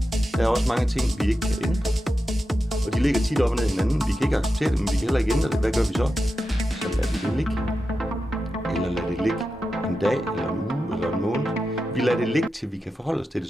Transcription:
0.02 A1, closed hi-hat, shaker
0.12 A1 A3, open hi-hat, shaker
0.23 open hi-hat, shaker
0.34 A3, kick, closed hi-hat, shaker
0.45 A1, closed hi-hat, shaker
0.55 A1 A3, open hi-hat, shaker
0.66 closed hi-hat, shaker
0.77 A#3, kick, closed hi-hat, shaker
0.88 A1, closed hi-hat, shaker
0.99 A1 A3, open hi-hat, shaker
1.10 closed hi-hat, shaker
1.20 A3, kick, closed hi-hat, shaker
1.31 A1, closed hi-hat, shaker
1.42 A1 A3, open hi-hat, shaker
1.53 closed hi-hat, shaker
1.63 A3, kick, closed hi-hat, shaker
1.74 A1, closed hi-hat, shaker
1.85 A1 A3, open hi-hat, shaker
1.96 closed hi-hat, shaker
2.07 A#3, kick, closed hi-hat, shaker
2.18 A1, closed hi-hat, shaker
2.28 A1 A3, open hi-hat, shaker
2.39 closed hi-hat, shaker
2.50 A3, kick, closed hi-hat, shaker
2.61 A1, closed hi-hat, shaker
2.71 A1 A3, open hi-hat, shaker
2.82 closed hi-hat, shaker
2.93 A3, kick, closed hi-hat, shaker
3.04 A1, closed hi-hat, shaker
3.14 A1 A3, open hi-hat, shaker
3.25 closed hi-hat, shaker
3.36 A#3, kick, closed hi-hat, shaker
3.47 A1, closed hi-hat, shaker
3.58 A1 A3, open hi-hat, shaker
3.68 open hi-hat, shaker
3.79 A3, kick, closed hi-hat, shaker
3.90 A1, closed hi-hat, shaker
4.01 A1 A3, open hi-hat, shaker
4.12 closed hi-hat, shaker
4.22 A3, kick, closed hi-hat, shaker
4.33 A1, closed hi-hat, shaker
4.44 A1 A3, open hi-hat, shaker
4.55 closed hi-hat, shaker
4.66 A#3, kick, closed hi-hat, shaker
4.76 A1, closed hi-hat, shaker
4.87 A1 A3, open hi-hat, shaker
4.98 closed hi-hat, shaker
5.09 A3, kick, closed hi-hat, shaker
5.20 A1, closed hi-hat, shaker
5.30 A1 A3, open hi-hat, shaker
5.41 closed hi-hat, shaker
5.52 A3, kick, closed hi-hat, shaker
5.63 A1, closed hi-hat, shaker
5.74 A1 A3, open hi-hat, shaker
5.84 closed hi-hat, shaker
5.95 A#3, kick, closed hi-hat, shaker
6.06 A1, closed hi-hat, shaker
6.17 A1 A3, open hi-hat, shaker
6.28 closed hi-hat, shaker
6.38 A3, snare, closed hi-hat, shaker
6.49 A1, snare, closed hi-hat, shaker
6.60 A1 A3, open hi-hat, shaker
6.71 snare, closed hi-hat, shaker
6.81 A3, snare, closed hi-hat, shaker
6.92 A1, closed hi-hat, shaker
7.03 A1 A3, snare, open hi-hat, shaker
7.14 snare, open hi-hat, shaker
7.24 A2 E3 A3 C4, impact
7.46 A3
7.57 E3 A3 C4
7.68 A3
7.89 A3
8.00 E3 A3 C4
8.11 A#3
8.32 E3 A3 C4
8.54 A3
8.65 E3 A3 C4
8.76 A3
8.97 E3 A3 C4
9.19 A3
9.29 E3 A3 C4
9.40 A#3
9.62 A3
9.73 E3 A3 C4
9.84 A3
10.05 E3 A3 C4
10.27 A3
10.37 E3 A3 C4
10.48 A3
10.70 E3 A3 A#3 C4
10.92 A3
11.02 E3 A3 C4
11.13 A3
11.35 A3
11.45 E3 A3 C4
11.56 A3
11.78 E3 A3 C4
11.99 A#3
12.10 E3 A3 C4
12.21 A3
12.43 E3 A3 C4

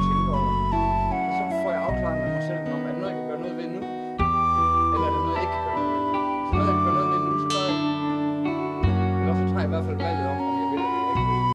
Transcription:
Already playing: F#1 F#2 F#3 C#6
0.34 A3 B5
0.72 E4 A5
1.11 C#4 F#5
1.50 E4 E5
1.88 B1 B2 D#5
2.26 D#3
2.66 B3
3.05 F#4
3.43 D#4
3.82 F#4
4.19 E2 G4 D6
4.58 E3
4.97 G3 B5
5.35 E4 G4 A5
5.75 D4 B5
6.14 G4
6.52 F#2 D3 A3 F#4 D6
6.56 D4 E4
6.92 D3
7.31 G3
7.50 A3
7.69 D4 E4
8.10 D4
8.45 E4 F#4
8.83 F#2 F#3 F#4
8.87 A#3 C#4 F#4
9.23 F#3
9.62 A#3
10.00 C#4 F#4 G#5
10.39 C#4 A#5
10.77 F4 F#4 B5
11.15 B1 B2 F#4

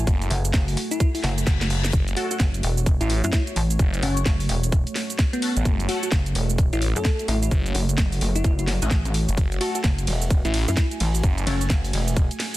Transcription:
Already playing: A3 F#4 G#5
0.07 F#1, kick, closed hi-hat, shaker
0.22 closed hi-hat, shaker
0.30 F#1, open hi-hat
0.45 closed hi-hat, shaker
0.54 F#1, kick, snare, closed hi-hat, shaker
0.68 open hi-hat, shaker
0.77 open hi-hat
0.91 E4, closed hi-hat, shaker
1.00 E4, kick, closed hi-hat, reverse cymbal, shaker
1.15 E4, open hi-hat, shaker
1.24 F#1, snare, open hi-hat
1.38 closed hi-hat, shaker
1.47 F#1, kick, snare, closed hi-hat, shaker
1.61 snare, closed hi-hat, shaker
1.70 open hi-hat
1.85 snare, closed hi-hat, shaker
1.93 F#1 C#5, kick, closed hi-hat, shaker
2.08 closed hi-hat, shaker
2.16 A3 C#4 F#4 A4, open hi-hat
2.31 F#4, closed hi-hat, shaker
2.40 F#1, kick, snare, closed hi-hat, shaker
2.54 closed hi-hat, shaker
2.63 E1, open hi-hat
2.78 shaker
2.86 kick, closed hi-hat, shaker
3.01 A1 E4, closed hi-hat, shaker
3.10 open hi-hat
3.24 F#2 E4, closed hi-hat, shaker
3.33 E4, kick, snare, closed hi-hat, shaker
3.47 closed hi-hat, shaker
3.56 A1, open hi-hat
3.71 closed hi-hat, shaker
3.79 F#1, kick, closed hi-hat, shaker
3.94 closed hi-hat, shaker
4.03 F#1 A3 C#4 F#4 C#5, open hi-hat
4.17 closed hi-hat, shaker
4.26 F#1, kick, snare, closed hi-hat, shaker
4.40 open hi-hat, shaker
4.49 E1, open hi-hat
4.64 closed hi-hat, shaker
4.72 kick, closed hi-hat, shaker
4.87 closed hi-hat, shaker
4.95 snare, open hi-hat
5.10 closed hi-hat, shaker
5.19 kick, snare, closed hi-hat, shaker
5.33 B3, closed hi-hat, shaker
5.42 A3 C#4 F#4 A4, open hi-hat
5.57 A1, closed hi-hat, shaker
5.65 F#1, kick, closed hi-hat, shaker
5.80 closed hi-hat, shaker
5.89 A3 C#4 F#4 A4, open hi-hat
6.03 F#4, closed hi-hat, shaker
6.12 F#1, kick, snare, closed hi-hat, shaker
6.26 closed hi-hat, shaker
6.35 E1, open hi-hat
6.50 shaker
6.58 kick, closed hi-hat, shaker
6.73 A1 E4, closed hi-hat, shaker
6.82 open hi-hat
6.96 F#2 A4, closed hi-hat, shaker
7.05 kick, snare, closed hi-hat, shaker
7.19 closed hi-hat, shaker
7.28 A1 E4, open hi-hat
7.43 E4, closed hi-hat, shaker
7.51 F#1, kick, closed hi-hat, shaker
7.66 closed hi-hat, shaker
7.75 F#1, open hi-hat
7.89 closed hi-hat, shaker
7.98 F#1, kick, snare, closed hi-hat, shaker
8.12 open hi-hat, shaker
8.21 F#1, open hi-hat
8.35 E4, closed hi-hat, shaker
8.44 F#1, kick, closed hi-hat, shaker
8.59 E4, closed hi-hat, shaker
8.67 snare, open hi-hat
8.82 A1 A3 C#4 F#4 G#4, closed hi-hat, shaker
8.91 kick, snare, closed hi-hat, shaker
9.05 closed hi-hat, shaker
9.14 open hi-hat
9.29 F#1, closed hi-hat, shaker
9.37 F#1 G#5, kick, closed hi-hat, ride, shaker
9.52 closed hi-hat, shaker
9.61 A3 C#4 F#4 A4, open hi-hat, ride
9.75 F#4, closed hi-hat, shaker
9.84 F#1, kick, snare, closed hi-hat, ride, shaker
9.98 closed hi-hat, shaker
10.07 E1, open hi-hat, ride
10.22 shaker
10.30 kick, closed hi-hat, ride, shaker
10.45 A1 E4, closed hi-hat, shaker
10.54 open hi-hat, ride
10.68 F#2 E4, closed hi-hat, shaker
10.77 E4, kick, snare, closed hi-hat, ride, shaker
10.91 closed hi-hat, shaker
11.00 A1, open hi-hat, ride
11.15 closed hi-hat, shaker
11.23 F#1, kick, closed hi-hat, ride, shaker
11.38 closed hi-hat, shaker
11.47 F#1 A3 C#4 F#4 C#5, open hi-hat, ride
11.61 closed hi-hat, shaker
11.70 F#1, kick, snare, closed hi-hat, ride, shaker
11.84 open hi-hat, shaker
11.93 E1, open hi-hat, ride
12.08 closed hi-hat, shaker
12.17 kick, closed hi-hat, ride, shaker
12.31 closed hi-hat, shaker
12.40 snare, open hi-hat, ride

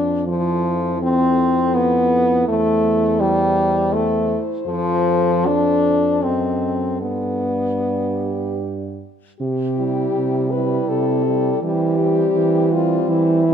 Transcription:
Already playing: F2 D4
0.27 F3 E4 A4
1.02 C4
1.75 B3
2.48 E2 A3 C5
3.20 G3
3.93 A3
4.66 F2 F3 A4
5.46 D4
6.23 F#2 C4 D#5
7.01 G2 B3 D5
7.81 G4
9.40 C3 G4
9.78 G3 E4
10.16 C3
10.51 G3 E4 B4
10.89 C3 A4
11.26 G3 E4
11.62 E3 G3 C4 G4
11.99 G3 C4
12.35 E3
12.71 G3 C4 F4
13.09 E3 E4
13.47 G3 C4

